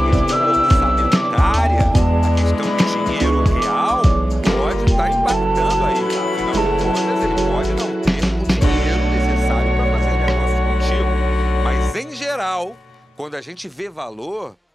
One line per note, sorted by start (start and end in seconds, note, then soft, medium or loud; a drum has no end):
0.00 0.23 C2 medium
0.00 0.13 C3 medium
0.00 1.92 D3 medium
0.00 1.50 E3 medium
0.00 0.14 B3 loud
0.00 1.50 D4 medium
0.00 4.42 D4 medium
0.00 0.14 E4 medium
0.00 1.92 E4 medium
0.00 1.50 G4 medium
0.00 0.11 C5 medium
0.00 0.15 D5 loud
0.00 0.34 D6 loud
0.13 0.66 C3 medium
0.13 0.66 B3 medium
0.13 0.66 E4 medium
0.13 0.67 D5 medium
0.13 kick medium
0.13 closed hi-hat soft
0.13 maracas soft
0.28 closed hi-hat medium
0.28 maracas medium
0.33 1.17 E6 loud
0.54 0.62 B1 soft
0.54 maracas soft
0.70 1.07 B1 medium
0.70 1.87 B3 medium
0.70 1.86 C4 medium
0.70 1.87 E4 medium
0.70 0.79 C#5 medium
0.70 kick loud
0.70 snare soft
0.70 closed hi-hat medium
0.70 maracas soft
0.78 1.91 D5 medium
0.97 maracas soft
1.12 1.59 D6 loud
1.12 finger snap medium
1.12 snare loud
1.12 closed hi-hat medium
1.12 maracas medium
1.38 1.51 C2 medium
1.38 kick loud
1.38 maracas soft
1.54 1.89 D#2 loud
1.54 1.95 G5 medium
1.54 closed hi-hat medium
1.80 kick medium
1.80 maracas soft
1.94 2.54 E2 loud
1.94 4.42 E3 medium
1.94 3.29 E3 medium
1.94 3.99 E3 medium
1.94 4.42 G#3 medium
1.94 3.99 G#3 medium
1.94 3.29 B3 medium
1.94 3.99 D4 medium
1.94 2.03 F#4 medium
1.94 3.30 D5 loud
1.94 2.01 G#5 medium
1.94 kick loud
1.94 closed hi-hat loud
1.94 maracas medium
1.99 3.33 G#3 medium
1.99 2.34 A5 loud
2.23 maracas medium
2.37 closed hi-hat medium
2.63 3.18 B5 loud
2.63 snare soft
2.63 closed hi-hat soft
2.63 maracas soft
2.79 finger snap medium
2.79 muted nylon-string guitar stroke soft
2.79 snare loud
2.79 closed hi-hat medium
2.79 maracas medium
3.06 3.12 C#2 soft
3.06 snare soft
3.06 maracas medium
3.20 3.56 C#2 medium
3.20 3.42 B3 loud
3.20 3.42 D4 loud
3.20 3.43 G#4 loud
3.20 closed hi-hat medium
3.20 maracas soft
3.24 3.47 C#6 medium
3.45 3.99 E3 medium
3.45 3.99 B3 medium
3.45 3.99 G#4 medium
3.45 4.00 D5 medium
3.45 kick medium
3.45 closed hi-hat soft
3.45 maracas medium
3.51 4.28 D6 medium
3.62 closed hi-hat medium
3.62 maracas medium
3.88 3.96 B1 soft
3.88 maracas soft
4.04 4.40 B1 medium
4.04 4.45 E3 medium
4.04 4.45 B3 medium
4.04 4.46 G#4 medium
4.04 4.46 C#5 medium
4.04 kick loud
4.04 snare soft
4.04 closed hi-hat medium
4.04 maracas soft
4.30 maracas soft
4.44 4.68 G1 loud
4.44 4.85 D3 medium
4.44 5.22 G3 loud
4.44 5.27 G3 medium
4.44 4.85 A#3 medium
4.44 5.27 A#3 medium
4.44 5.27 F4 medium
4.44 5.22 F4 medium
4.44 4.86 G4 medium
4.44 5.23 A4 medium
4.44 5.23 A#4 loud
4.44 finger snap medium
4.44 snare loud
4.44 closed hi-hat medium
4.44 maracas soft
4.70 4.85 G1 medium
4.70 maracas soft
4.87 5.23 F1 loud
4.87 kick medium
4.87 closed hi-hat medium
4.91 5.35 G5 medium
5.12 maracas soft
5.28 5.88 F#1 loud
5.28 8.16 E3 medium
5.28 6.45 F#3 loud
5.28 8.59 F#3 medium
5.28 8.16 C#4 medium
5.28 6.45 E4 medium
5.28 8.59 E4 medium
5.28 8.59 F#4 medium
5.28 6.45 F#4 medium
5.28 8.16 A4 medium
5.28 6.46 A4 loud
5.28 closed hi-hat loud
5.28 maracas medium
5.34 5.99 A5 loud
5.55 maracas soft
5.70 closed hi-hat medium
5.70 maracas medium
5.95 closed hi-hat soft
5.95 maracas soft
6.02 6.59 B5 loud
6.10 finger snap medium
6.10 muted nylon-string guitar stroke soft
6.10 closed hi-hat medium
6.10 maracas medium
6.38 6.45 F#1 soft
6.38 maracas medium
6.53 6.89 F#1 loud
6.53 6.77 F#3 medium
6.53 6.79 A3 medium
6.53 6.77 E4 medium
6.53 6.79 E4 medium
6.53 6.78 G#4 medium
6.53 6.80 G#4 loud
6.53 6.78 A4 medium
6.53 closed hi-hat medium
6.53 maracas soft
6.58 6.82 A5 loud
6.79 7.33 F#3 medium
6.79 7.33 E4 medium
6.79 7.33 F#4 medium
6.79 7.33 A4 medium
6.79 closed hi-hat soft
6.79 maracas soft
6.85 7.61 A5 medium
6.95 closed hi-hat medium
6.95 maracas medium
7.21 7.35 E1 loud
7.21 maracas soft
7.37 7.59 F#1 medium
7.37 8.53 F#3 medium
7.37 8.53 E4 medium
7.37 8.54 G#4 medium
7.37 8.54 A4 medium
7.37 closed hi-hat medium
7.37 maracas soft
7.63 7.76 G#1 medium
7.63 closed hi-hat soft
7.63 maracas soft
7.78 finger snap medium
7.78 closed hi-hat medium
7.78 maracas medium
8.03 8.18 F#1 loud
8.03 maracas soft
8.08 snare loud
8.19 8.43 A1 loud
8.19 snare loud
8.19 closed hi-hat medium
8.19 maracas medium
8.44 8.60 A#1 loud
8.44 maracas soft
8.49 snare medium
8.49 closed hi-hat soft
8.57 11.84 B2 medium
8.57 11.87 B2 medium
8.57 11.86 A3 medium
8.57 11.87 A3 medium
8.57 11.87 D4 medium
8.57 11.87 C#5 medium
8.57 maracas medium
8.61 11.88 B1 loud
8.61 11.88 D3 medium
8.61 11.89 D4 medium
8.61 12.13 D4 medium
8.61 11.88 F#4 medium
8.61 12.15 A4 medium
8.61 11.88 C#5 medium
8.61 kick loud
8.61 crash medium
8.65 11.92 C#5 medium
8.65 12.17 C#5 medium
8.65 11.92 F#5 medium
10.28 cross-stick medium